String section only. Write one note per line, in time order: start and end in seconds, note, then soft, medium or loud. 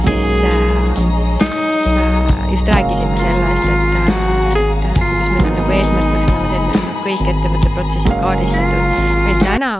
0.00 2.69 G#4 medium
0.00 8.03 A#5 medium
0.07 2.71 C#5 medium
0.07 2.71 D#5 medium
2.74 9.57 G#4 medium
2.74 5.38 F5 medium
2.74 9.57 G#5 medium
5.40 8.04 B5 medium
8.07 9.57 F5 medium
8.07 9.57 A#5 medium